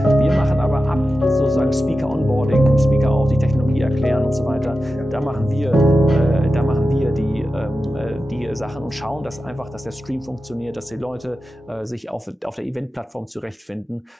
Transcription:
0.05 2.49 C#2 soft
0.05 1.22 D#5 medium
0.34 0.81 G#2 soft
0.62 1.10 G#3 soft
0.93 1.41 C4 soft
1.21 1.73 F#4 soft
1.21 2.52 C#5 medium
1.54 2.05 C4 soft
1.86 2.39 G#3 soft
2.19 2.74 G#2 soft
2.52 5.70 C#2 soft
2.52 4.02 C5 soft
2.90 3.48 G#3 soft
3.27 3.87 G#2 soft
3.65 4.28 C4 soft
4.03 4.72 F#4 soft
4.03 5.73 D#5 soft
4.47 5.17 C4 soft
4.91 5.59 G#3 soft
5.35 5.72 G#2 soft
5.73 9.28 C#2 soft
5.73 9.28 G#2 soft
5.73 9.27 E3 soft
5.73 9.28 G#3 soft
5.73 9.28 C#4 soft
5.73 9.28 E4 soft
5.73 9.27 C#5 soft

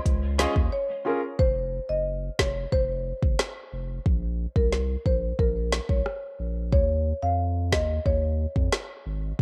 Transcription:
0.06 0.46 C#2 loud
0.06 kick medium
0.06 closed hi-hat medium
0.38 0.55 G#3 loud
0.38 0.52 C#4 loud
0.38 0.55 C#4 medium
0.38 0.52 F4 medium
0.38 0.55 F4 loud
0.38 0.53 G#4 medium
0.38 0.54 C5 loud
0.38 0.53 D#5 loud
0.38 snare loud
0.38 closed hi-hat medium
0.38 cabasa medium
0.38 high woodblock medium
0.55 0.69 D#2 medium
0.55 muted clean electric guitar stroke medium
0.55 kick medium
0.73 1.20 C#5 medium
1.05 1.19 C#4 medium
1.05 1.19 F4 medium
1.05 1.19 G#4 medium
1.05 1.20 A#4 medium
1.39 1.80 F1 loud
1.39 1.52 C5 loud
1.39 kick loud
1.89 2.30 F#1 medium
1.89 2.03 D#5 medium
2.39 2.66 F1 medium
2.39 2.52 C#5 medium
2.39 kick medium
2.39 snare loud
2.72 3.13 F1 loud
2.72 3.19 C5 loud
2.72 kick medium
3.22 3.36 F#1 medium
3.22 kick medium
3.39 cross-stick medium
3.39 snare loud
3.73 4.00 F1 medium
4.06 4.46 A#1 loud
4.06 kick loud
4.56 4.96 C2 medium
4.56 4.69 A#4 medium
4.56 kick medium
4.73 snare medium
5.06 5.33 A#1 medium
5.06 5.19 C5 medium
5.06 kick medium
5.39 5.80 A#1 loud
5.39 5.53 A#4 medium
5.39 kick medium
5.72 snare loud
5.89 6.03 C2 medium
5.89 6.03 C#5 medium
5.89 kick medium
6.06 cross-stick medium
6.39 6.74 A#1 medium
6.72 7.13 D#2 loud
6.72 6.86 C#5 loud
6.72 kick loud
7.22 7.74 F2 medium
7.22 7.36 F5 medium
7.72 8.00 D#2 medium
7.72 7.86 D#5 medium
7.72 kick medium
7.72 snare loud
8.06 8.46 D#2 loud
8.06 8.53 C#5 loud
8.06 kick medium
8.56 8.69 F2 medium
8.56 kick medium
8.73 cross-stick medium
8.73 snare loud
9.06 9.33 G#1 loud

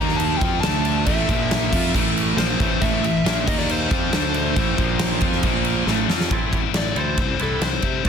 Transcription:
0.00 0.38 D#2 loud
0.00 0.41 D#3 loud
0.00 0.42 A#3 loud
0.00 0.42 D#4 loud
0.00 0.14 A#5 loud
0.09 snare soft
0.17 0.37 A5 loud
0.17 crash medium
0.38 0.63 F3 loud
0.38 0.60 G5 loud
0.38 kick loud
0.38 crash medium
0.42 0.62 F2 medium
0.42 0.63 C4 loud
0.42 0.63 F4 loud
0.61 1.04 D2 loud
0.61 1.07 D3 loud
0.61 1.07 A3 loud
0.61 1.03 A5 loud
0.61 snare loud
0.61 crash medium
0.65 1.07 D4 loud
0.85 crash medium
1.06 1.27 A1 loud
1.06 1.29 A2 loud
1.06 1.29 E3 loud
1.06 1.29 A3 loud
1.06 1.90 E5 medium
1.06 kick loud
1.06 crash medium
1.29 1.70 A#1 loud
1.29 1.71 A#2 loud
1.29 1.71 F3 medium
1.29 1.73 A#3 loud
1.29 kick loud
1.29 crash medium
1.51 snare loud
1.51 crash medium
1.72 1.93 F2 loud
1.72 1.93 F3 loud
1.72 1.94 C4 loud
1.72 1.94 F4 loud
1.72 kick loud
1.72 crash loud
1.94 2.35 A1 medium
1.94 2.38 A2 medium
1.94 2.38 E3 medium
1.94 2.38 A3 loud
1.94 kick loud
1.94 crash medium
2.17 crash medium
2.37 2.58 A#1 loud
2.37 2.59 A#2 medium
2.37 2.60 F3 loud
2.37 2.60 A#3 loud
2.37 2.83 C5 loud
2.37 snare loud
2.37 crash medium
2.60 2.80 A1 loud
2.60 2.80 A2 medium
2.60 2.81 E3 loud
2.60 2.82 A3 loud
2.60 kick loud
2.60 crash medium
2.81 3.02 A1 loud
2.81 3.02 A2 loud
2.81 3.02 E3 loud
2.81 3.04 A3 loud
2.81 3.03 E5 loud
2.81 kick loud
2.81 crash medium
3.03 3.24 A1 medium
3.03 3.21 A2 medium
3.03 3.21 E3 medium
3.03 3.48 E5 loud
3.03 crash medium
3.25 3.46 A#1 medium
3.25 3.46 A#2 medium
3.25 3.47 F3 loud
3.25 3.47 A#3 loud
3.25 snare loud
3.25 crash medium
3.46 3.88 D#2 loud
3.46 3.89 D#3 loud
3.46 3.89 A#3 loud
3.46 3.90 D#4 loud
3.46 3.58 D#5 loud
3.46 kick loud
3.46 crash loud
3.59 3.69 D5 loud
3.59 snare soft
3.69 5.84 C5 medium
3.69 crash medium
3.89 4.11 F2 medium
3.89 4.11 F3 loud
3.89 4.12 C4 loud
3.89 4.12 F4 loud
3.89 kick loud
3.89 crash medium
4.12 4.54 D2 medium
4.12 4.55 D3 medium
4.12 4.55 A3 medium
4.12 4.56 D4 medium
4.12 snare loud
4.12 crash medium
4.34 crash medium
4.55 4.77 A1 loud
4.55 4.77 A2 medium
4.55 4.77 E3 medium
4.55 4.77 A3 loud
4.55 kick loud
4.55 crash medium
4.77 5.19 A#1 loud
4.77 5.21 A#2 medium
4.77 5.21 F3 loud
4.77 5.22 A#3 loud
4.77 kick loud
4.77 crash medium
4.99 snare loud
4.99 crash medium
5.21 5.42 F2 medium
5.21 5.43 F3 loud
5.21 5.44 C4 loud
5.21 5.44 F4 loud
5.21 kick loud
5.21 crash medium
5.32 snare soft
5.43 5.84 A#1 medium
5.43 5.87 A#2 loud
5.43 5.87 F3 medium
5.43 5.88 A#3 loud
5.43 kick loud
5.43 crash medium
5.65 crash medium
5.86 6.07 A1 loud
5.86 6.08 A2 loud
5.86 6.09 E3 loud
5.86 6.09 A3 loud
5.86 snare medium
6.08 6.29 F2 medium
6.08 6.30 F3 loud
6.08 6.31 C4 loud
6.08 6.31 F4 medium
6.08 snare medium
6.20 snare medium
6.29 6.65 A1 loud
6.29 6.94 A2 medium
6.29 6.95 E3 medium
6.29 6.95 A3 medium
6.29 6.95 C4 loud
6.29 6.94 E4 loud
6.29 6.60 A4 medium
6.29 kick loud
6.29 ride medium
6.53 kick medium
6.53 ride medium
6.74 6.91 A1 medium
6.74 6.97 D5 medium
6.74 snare loud
6.74 ride medium
6.95 7.19 D2 medium
6.95 7.16 A2 medium
6.95 7.17 E3 medium
6.95 7.17 A3 medium
6.95 7.17 C4 medium
6.95 7.16 E4 medium
6.95 7.18 A4 medium
6.95 7.39 C5 medium
6.95 ride medium
7.17 7.35 C2 medium
7.17 7.82 C3 medium
7.17 7.82 E3 medium
7.17 7.83 G3 medium
7.17 7.83 C4 medium
7.17 7.83 E4 medium
7.17 kick loud
7.17 ride medium
7.39 7.57 C2 medium
7.39 7.69 G3 medium
7.39 7.69 C4 medium
7.39 7.68 D4 medium
7.39 7.68 E4 medium
7.39 7.62 A4 loud
7.39 ride medium
7.61 7.78 C2 medium
7.61 8.08 C5 loud
7.61 snare loud
7.61 ride medium
7.82 8.00 C3 medium
7.82 8.05 G3 medium
7.82 8.05 C4 medium
7.82 8.04 E4 medium
7.82 kick medium
7.82 ride medium
7.87 8.06 C3 medium
7.87 8.04 E3 medium
8.04 8.08 D2 medium
8.04 8.08 D3 medium
8.04 kick loud
8.04 ride medium

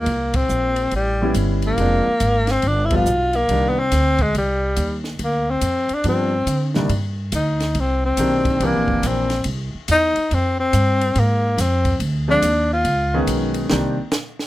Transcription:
0.00 0.38 A#3 medium
0.06 0.49 C2 medium
0.06 kick soft
0.06 ride medium
0.34 0.94 C4 medium
0.34 kick medium
0.34 ride medium
0.49 0.91 A#1 medium
0.49 hi-hat pedal medium
0.76 ride soft
0.91 1.34 A1 medium
0.91 kick soft
0.91 ride soft
0.96 1.34 G3 medium
1.22 1.76 G3 medium
1.22 1.76 B3 medium
1.22 1.76 C#4 medium
1.22 1.77 E4 medium
1.34 1.77 G1 medium
1.34 kick soft
1.34 hi-hat pedal medium
1.34 ride medium
1.62 ride soft
1.67 2.53 A#3 medium
1.78 2.04 F1 medium
1.78 2.04 F3 medium
1.78 2.04 G#3 medium
1.78 2.04 C4 medium
1.78 2.05 D4 medium
1.78 kick soft
1.78 ride medium
2.07 muted upright bass stroke soft
2.20 2.62 G#1 medium
2.20 kick soft
2.20 hi-hat pedal medium
2.20 ride medium
2.47 snare soft
2.47 ride soft
2.51 2.69 C4 medium
2.62 3.05 G1 medium
2.62 kick soft
2.62 ride soft
2.68 2.87 D4 medium
2.85 2.97 E4 medium
2.91 3.06 F3 medium
2.91 3.06 G3 medium
2.91 3.06 B3 medium
2.91 3.06 F4 medium
2.91 kick medium
2.91 ride medium
2.96 3.38 F4 loud
3.06 3.49 B1 medium
3.06 hi-hat pedal medium
3.33 3.71 A#3 medium
3.33 ride soft
3.49 3.91 C2 medium
3.49 3.75 D#3 medium
3.49 3.75 G3 soft
3.49 3.75 A#3 soft
3.49 3.75 D4 medium
3.49 kick soft
3.49 ride medium
3.69 3.80 B3 medium
3.79 4.24 C4 medium
3.92 4.33 D2 medium
3.92 kick soft
3.92 snare soft
3.92 hi-hat pedal medium
3.92 ride medium
4.18 4.36 G#3 medium
4.18 kick medium
4.18 ride soft
4.35 4.76 C2 medium
4.35 5.02 G3 medium
4.35 kick soft
4.35 ride medium
4.76 5.19 D#2 medium
4.76 kick soft
4.76 hi-hat pedal medium
4.76 ride medium
5.04 snare soft
5.19 5.61 D2 medium
5.19 kick soft
5.19 ride medium
5.24 5.52 A#3 medium
5.51 5.96 C4 medium
5.61 5.88 F2 medium
5.61 kick soft
5.61 hi-hat pedal medium
5.61 ride medium
5.89 muted upright bass stroke soft
5.89 ride soft
5.94 6.07 D4 medium
6.04 6.46 G2 medium
6.04 6.30 F3 medium
6.04 6.30 G3 soft
6.04 6.30 B3 medium
6.04 6.30 D4 medium
6.04 kick soft
6.04 ride medium
6.08 6.73 C4 medium
6.46 6.88 D3 medium
6.46 kick soft
6.46 hi-hat pedal medium
6.46 ride medium
6.74 6.89 C2 medium
6.74 6.89 D#3 medium
6.74 6.89 G3 medium
6.74 6.90 A#3 medium
6.74 6.89 D4 medium
6.74 snare medium
6.89 7.31 G2 medium
6.89 kick soft
6.89 ride medium
7.32 7.74 D2 medium
7.32 7.81 D#4 medium
7.32 kick soft
7.32 hi-hat pedal medium
7.32 ride medium
7.60 snare soft
7.60 ride soft
7.75 8.17 C2 medium
7.75 kick soft
7.75 ride medium
7.80 8.05 C4 medium
8.05 8.67 C4 medium
8.17 8.59 B1 medium
8.17 8.61 D#3 medium
8.17 8.61 A#3 medium
8.17 8.61 C4 medium
8.17 8.61 D4 medium
8.17 8.61 G4 medium
8.17 kick soft
8.17 hi-hat pedal medium
8.17 ride medium
8.45 kick medium
8.45 ride soft
8.60 8.75 C2 medium
8.60 9.26 E3 medium
8.60 9.26 A#3 medium
8.60 9.26 C4 medium
8.60 9.26 D4 medium
8.60 9.26 G4 medium
8.60 kick soft
8.60 ride medium
8.65 9.09 A#3 medium
8.75 8.89 A#1 medium
8.88 9.02 G1 medium
8.88 kick medium
9.02 9.44 A#1 medium
9.02 kick soft
9.02 hi-hat pedal medium
9.02 ride medium
9.07 9.48 C4 medium
9.30 snare soft
9.30 ride soft
9.44 9.71 C2 medium
9.44 kick soft
9.44 ride medium
9.75 muted upright bass stroke soft
9.88 10.14 E2 medium
9.88 10.35 D#4 loud
9.88 kick soft
9.88 hi-hat pedal medium
9.88 ride medium
10.16 muted upright bass stroke soft
10.16 ride soft
10.31 10.72 F2 medium
10.31 10.59 C4 medium
10.31 kick soft
10.31 ride medium
10.59 11.21 C4 medium
10.73 11.14 G2 medium
10.73 kick soft
10.73 hi-hat pedal medium
10.73 ride medium
11.01 ride soft
11.15 11.57 G#2 medium
11.15 kick soft
11.15 ride medium
11.20 11.63 A#3 medium
11.58 11.99 F2 medium
11.58 12.02 C4 medium
11.58 kick soft
11.58 snare soft
11.58 hi-hat pedal soft
11.58 ride medium
11.85 kick medium
11.85 ride soft
12.00 12.41 D2 medium
12.00 kick soft
12.00 ride medium
12.28 12.42 F3 medium
12.28 12.42 G#3 medium
12.28 12.42 C4 medium
12.28 12.42 D4 medium
12.28 12.69 D4 loud
12.28 12.42 F4 medium
12.42 12.84 D#2 medium
12.42 kick soft
12.42 hi-hat pedal medium
12.42 ride medium
12.73 13.25 F4 medium
12.85 13.26 C#2 medium
12.85 kick soft
12.85 ride medium
13.14 13.68 D#3 medium
13.14 13.68 G#3 medium
13.14 13.68 B3 medium
13.14 13.68 C#4 medium
13.14 13.68 G#4 medium
13.27 13.69 B1 medium
13.27 kick soft
13.27 hi-hat pedal medium
13.27 ride medium
13.54 ride soft
13.70 13.98 C2 medium
13.70 13.95 D#3 medium
13.70 13.95 A#3 medium
13.70 13.95 C4 medium
13.70 13.95 D4 medium
13.70 13.95 G4 medium
13.70 snare medium
14.11 snare loud
14.11 hi-hat pedal medium
14.39 snare medium

